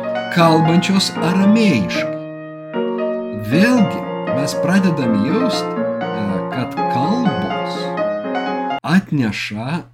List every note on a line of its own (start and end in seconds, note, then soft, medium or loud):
0.00 0.38 A#2 soft
0.00 0.36 F#3 soft
0.00 0.37 C#4 soft
0.00 0.37 A#4 soft
0.00 0.16 D#5 medium
0.15 0.30 F#5 medium
0.40 1.14 G#2 soft
0.40 1.12 F3 soft
0.40 1.12 B3 soft
0.40 1.13 B4 soft
0.40 0.63 G#5 medium
0.65 1.16 F5 medium
1.15 1.93 A#2 soft
1.15 1.91 F3 soft
1.15 1.92 A#3 soft
1.15 1.92 G#4 soft
1.15 1.39 A#4 medium
1.41 1.95 D5 soft
1.94 2.71 D#3 soft
1.94 2.70 D#5 soft
2.73 3.30 F#3 soft
2.73 3.31 A#3 soft
2.73 3.31 F#4 soft
2.73 3.00 A#4 medium
2.98 3.52 D#5 medium
3.51 3.77 A#2 soft
3.51 3.75 C#5 medium
3.77 3.96 F3 soft
3.77 3.96 C#4 soft
3.77 3.96 A#4 soft
3.77 4.28 F5 medium
4.02 4.21 F3 soft
4.02 4.21 C#4 soft
4.02 4.21 A#4 soft
4.27 4.46 F3 soft
4.27 4.46 C#4 soft
4.27 4.46 A#4 soft
4.27 4.42 D#5 medium
4.52 4.71 F3 soft
4.52 4.71 C#4 soft
4.52 4.71 A#4 soft
4.52 4.82 C#5 medium
4.77 4.96 F3 soft
4.77 4.96 C#4 soft
4.77 4.96 A#4 soft
5.02 5.27 F2 soft
5.02 5.40 C5 medium
5.28 5.46 F3 soft
5.28 5.46 D#4 soft
5.28 5.46 A4 soft
5.40 5.53 D#5 medium
5.53 5.71 F3 soft
5.53 5.71 D#4 soft
5.53 5.71 A4 soft
5.53 5.75 F5 medium
5.76 6.01 A#2 soft
5.76 6.02 C#5 medium
6.01 6.20 F3 soft
6.01 6.20 C#4 soft
6.01 6.20 A#4 soft
6.01 6.31 F#5 medium
6.28 6.46 F3 soft
6.28 6.46 C#4 soft
6.28 6.46 A#4 soft
6.52 6.76 C#3 soft
6.52 6.77 F5 medium
6.77 6.95 F3 soft
6.77 6.95 C#4 soft
6.77 6.96 G#4 soft
6.77 7.22 G#5 medium
7.02 7.20 F3 soft
7.02 7.20 C#4 soft
7.02 7.20 G#4 soft
7.25 7.44 F3 soft
7.25 7.44 C#4 soft
7.25 7.44 G#4 soft
7.25 7.50 F#5 medium
7.50 7.68 F3 soft
7.50 7.69 C#4 soft
7.50 7.69 G#4 soft
7.50 7.80 F5 medium
7.75 7.92 F3 soft
7.75 7.93 C#4 soft
7.75 7.93 G#4 soft
7.97 8.22 G#2 soft
7.97 8.35 D#5 medium
8.24 8.41 F#3 soft
8.24 8.41 C4 soft
8.24 8.42 G#4 soft
8.35 8.48 F#5 medium
8.46 8.65 F#3 soft
8.46 8.65 C4 soft
8.46 8.65 G#4 soft
8.46 8.69 G#5 medium
8.70 8.79 C#3 soft
8.70 8.79 F5 medium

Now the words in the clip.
kalbančios aramėjiškai. Vėlgi mes pradedam jausti, e, kad kalbos atneša